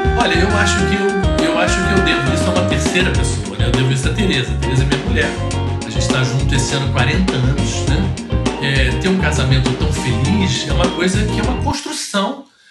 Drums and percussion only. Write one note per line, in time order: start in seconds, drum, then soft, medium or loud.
0.05 kick loud
0.05 snare soft
0.20 snare loud
0.20 closed hi-hat medium
0.35 kick medium
0.35 snare soft
0.50 open hi-hat medium
0.50 high conga medium
0.50 low conga medium
0.79 closed hi-hat medium
0.79 muted conga soft
0.79 low conga medium
0.94 snare soft
0.94 muted conga soft
1.09 closed hi-hat medium
1.09 high conga medium
1.23 kick loud
1.23 closed hi-hat soft
1.38 snare loud
1.38 closed hi-hat medium
1.55 muted conga soft
1.55 high conga medium
1.67 kick medium
1.67 open hi-hat soft
1.67 low conga medium
1.83 closed hi-hat soft
1.83 high conga medium
1.97 kick medium
1.97 snare medium
1.97 closed hi-hat medium
1.97 muted conga soft
2.12 snare medium
2.12 muted conga soft
2.26 snare medium
2.26 closed hi-hat medium
2.26 high conga medium
2.41 snare medium
2.56 snare medium
2.56 closed hi-hat medium
2.56 muted conga soft
2.71 snare medium
2.71 muted conga soft
2.86 snare loud
2.86 closed hi-hat medium
2.86 high conga medium
2.86 low conga medium
3.00 snare medium
3.15 kick loud
3.15 closed hi-hat loud
3.15 muted conga soft
3.30 snare soft
3.30 muted conga soft
3.45 closed hi-hat medium
3.45 high conga medium
3.60 kick medium
3.74 snare loud
3.74 clap loud
3.74 closed hi-hat medium
3.74 muted conga soft
3.91 muted conga soft
3.91 high conga medium
4.03 kick loud
4.03 closed hi-hat medium
4.03 low conga medium
4.19 closed hi-hat soft
4.19 high conga medium
4.33 snare soft
4.33 closed hi-hat medium
4.33 muted conga soft
4.51 muted conga soft
4.63 closed hi-hat medium
4.63 high conga medium
4.78 kick loud
4.78 snare soft
4.78 high conga medium
4.92 snare loud
4.92 clap loud
4.92 closed hi-hat medium
5.07 kick medium
5.07 snare soft
5.07 muted conga soft
5.21 open hi-hat medium
5.21 high conga medium
5.21 low conga medium
5.51 closed hi-hat loud
5.51 muted conga soft
5.67 snare soft
5.81 closed hi-hat medium
5.81 high conga medium
5.96 kick loud
6.10 snare loud
6.10 clap loud
6.10 closed hi-hat loud
6.10 muted conga soft
6.27 muted conga soft
6.27 high conga medium
6.39 kick medium
6.39 closed hi-hat medium
6.39 low conga medium
6.54 closed hi-hat medium
6.54 high conga medium
6.69 snare soft
6.69 closed hi-hat medium
6.69 muted conga soft
6.84 muted conga soft
6.99 closed hi-hat medium
6.99 high conga medium
7.13 kick loud
7.13 snare soft
7.13 high conga medium
7.28 snare loud
7.28 clap loud
7.28 closed hi-hat medium
7.28 muted conga soft
7.43 kick medium
7.43 snare soft
7.43 muted conga soft
7.58 open hi-hat medium
7.58 high conga medium
7.58 low conga medium
7.87 kick loud
7.87 closed hi-hat loud
7.87 muted conga soft
8.02 snare soft
8.02 muted conga soft
8.17 closed hi-hat medium
8.17 high conga medium
8.32 kick loud
8.46 snare loud
8.46 clap loud
8.46 closed hi-hat medium
8.63 muted conga soft
8.63 high conga medium
8.76 kick medium
8.76 closed hi-hat medium
8.76 low conga medium
8.91 closed hi-hat medium
8.91 high conga medium
9.06 snare soft
9.06 closed hi-hat medium
9.23 muted conga soft
9.36 closed hi-hat medium
9.36 high conga medium
9.51 kick loud
9.51 snare soft
9.51 high conga medium
9.66 snare loud
9.66 clap medium
9.66 closed hi-hat loud
9.66 muted conga soft
9.80 kick medium
9.80 snare soft
9.80 muted conga soft
9.95 open hi-hat medium
9.95 high conga medium
9.95 low conga medium
10.25 closed hi-hat loud
10.25 muted conga soft
10.40 snare soft
10.40 muted conga soft
10.55 closed hi-hat medium
10.55 high conga medium
10.70 kick medium
10.70 closed hi-hat medium
10.84 snare loud
10.84 clap loud
10.84 closed hi-hat medium
11.02 high conga medium
11.14 kick medium
11.14 clap medium
11.14 open hi-hat medium
11.14 low conga medium
11.28 closed hi-hat medium
11.28 high conga medium
11.43 kick medium
11.43 snare soft
11.43 closed hi-hat medium
11.43 muted conga soft
11.60 muted conga soft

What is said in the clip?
Olha, eu acho que eu, eu acho que eu devo isso a uma terceira pessoa, né? Eu devo isso a Tereza. Tereza é minha mulher. A gente está junto esse ano 40 anos, né? É, ter um casamento tão feliz é uma coisa que é uma construção